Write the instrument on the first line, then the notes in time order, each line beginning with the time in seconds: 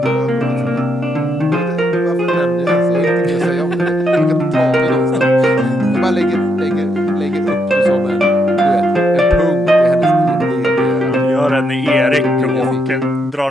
hollow-body jazz guitar
Already playing: D4
0.03 C3 A#4
0.29 A#3
0.41 C3 D4
0.67 A#3
0.77 C3
1.02 D4
1.15 D3
1.40 D#3
1.52 F3 F4 G#4 C5
1.78 A#4
1.93 F3
2.19 G#4
2.28 C5
2.33 F3
2.67 F3 D5
2.95 G#4
3.04 F3 A#4
3.43 F3
3.80 F3
4.07 D#5
4.17 D#3
4.40 D3
4.53 C3 D#5
4.74 A#4
4.88 C3 G4
5.21 C3 C5
5.44 A#4
5.57 A#2 C5
5.80 G#2 B4
5.94 G2 B3 F4
6.21 F4
6.33 G2 F4
6.58 F4
6.71 G2
6.96 F4
7.08 G2
7.33 F4
7.47 G2 D5
7.71 C5
7.85 G2 F4
8.10 F4
8.21 G2 D5
8.48 F4
8.58 G2 F5
8.83 F4
8.95 F3 G#4 C5 F5
9.19 D5
9.31 F3
9.67 F3 D#5
10.02 D#3 F5
10.27 D3
10.40 C3 A#4
10.65 A#4
10.77 C3 G4
11.01 G4
11.13 C3 C5
11.49 C3
11.86 C3 D5
12.13 G4
12.24 C3 G4
12.49 G4
12.62 C3
12.89 G4
13.02 C3